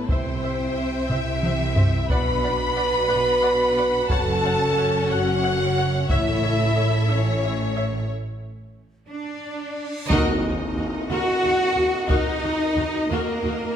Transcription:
Already playing: E4
0.08 C2 C3 C4 C5 E5 G5, taiko
0.43 C5 E5
0.77 C5 E5
1.08 C2 C3 E4 C5 E5, taiko low-mid
1.43 C5 E5, taiko mid
1.76 C5 E5, taiko low
2.08 B1 B2 D4 F#4 B4 D5 F#5 B5, taiko
2.43 D5 F#5
2.76 D5 F#5
3.08 B1 B2 D5 F#5
3.42 D5 F#5
3.76 D5 F#5
4.09 F#1 F#2 C#4 A4 C#5 F#5 A5, taiko
4.44 C#5 F#5
4.77 C#5 F#5
5.09 F#1 F#2 F#4 C#5 F#5
5.43 C#5 F#5
5.77 C#5 F#5
6.09 A1 A2 E4 A4 C#5 E5, taiko
6.43 C#5 E5
6.76 C#5 E5
7.08 A1 A2 C#4 C#5 E5
7.43 C#5 E5
7.75 C#5 E5
8.10 reverse cymbal
9.08 D4 D5
10.07 D#2 D#3 D#4 F#4 A#4 D#5, taiko, tam-tam, impact
10.43 D#2 D#4 F#4
10.77 D#2 F#4
11.08 D#2 F#4 A#4 F#5
11.44 D#2 D#4 F#4
11.76 D#2 F#4
12.08 D#2 D#4 F#4 A#4 D#5, taiko
12.43 D#2 D#4 F#4
12.76 D#2 F#4
13.09 D#2 A#3 F#4 A#4
13.43 D#2 D#4 F#4

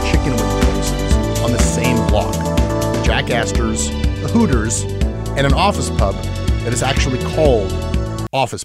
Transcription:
Already playing: B3 D4 G4 B4 D5 B5
0.01 D1, closed hi-hat, cabasa
0.14 G1, kick, closed hi-hat, cabasa
0.26 G1, closed hi-hat
0.38 G1 B3 D4 G4 D5, open hi-hat, cabasa
0.50 G1, closed hi-hat, cabasa
0.62 G1, kick, snare, clap, closed hi-hat, cabasa
0.74 G1, closed hi-hat, cabasa
0.87 G1, open hi-hat, cabasa
0.99 G1, closed hi-hat, cabasa
1.11 A2 A3 D4 E4 A4 D5 A5, kick, closed hi-hat, cabasa
1.23 A1, closed hi-hat, cabasa
1.36 A1, open hi-hat, cabasa
1.48 G1, closed hi-hat, cabasa
1.60 E2, kick, snare, clap, closed hi-hat, cabasa
1.72 E2, closed hi-hat, cabasa
1.84 E2 A3 D4 E4 C#5, open hi-hat, cabasa
1.97 E2, closed hi-hat, cabasa
2.09 G1, kick, closed hi-hat, cabasa
2.21 G1, open hi-hat, cabasa
2.33 E2, open hi-hat, cabasa
2.45 E2 A3 D4 E4 D5, closed hi-hat, cabasa
2.58 A1, kick, snare, closed hi-hat, cabasa
2.70 A1 A3 D4 E4 D5, closed hi-hat, cabasa
2.82 A1, open hi-hat, cabasa
2.94 A1, snare, closed hi-hat, cabasa
3.06 G1 A3 D4 G4 B4 D5 A5, kick, closed hi-hat
3.18 G1
3.31 D2, closed hi-hat
3.43 G1, closed hi-hat
3.55 D1, kick, closed hi-hat
3.67 D1
3.79 D1, closed hi-hat
3.92 D1, closed hi-hat
4.04 G1, kick, closed hi-hat
4.16 G1, closed hi-hat
4.28 G1, closed hi-hat
4.40 G1, closed hi-hat
4.53 G1, kick, closed hi-hat
4.65 G1, closed hi-hat
4.77 G1, closed hi-hat
4.89 G1, closed hi-hat
5.01 A2 A3 E4 F#4 C#5 E5, kick, closed hi-hat
5.14 A1
5.26 A1, closed hi-hat
5.38 F#1, closed hi-hat
5.50 E2, kick, closed hi-hat
5.62 E2
5.75 E2, closed hi-hat
5.87 E2, closed hi-hat
5.99 F#1, kick, closed hi-hat
6.11 F#1, closed hi-hat
6.23 F#1, closed hi-hat
6.35 F#1, closed hi-hat
6.48 A1, kick, closed hi-hat
6.60 A1, closed hi-hat
6.72 A1, closed hi-hat
6.84 A1, closed hi-hat
6.97 A1 A3 E4 F#4 C#5, kick, closed hi-hat
7.09 A1
7.21 E2, closed hi-hat
7.33 A1, closed hi-hat
7.45 E1, kick, closed hi-hat
7.57 E1
7.70 E1, closed hi-hat
7.82 E1, closed hi-hat
7.94 A1, kick, closed hi-hat
8.06 A1, closed hi-hat
8.18 A1, closed hi-hat

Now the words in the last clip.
chicken wing places on the same block a Jack Astor's, a Hooters, and an office pub that is actually called Office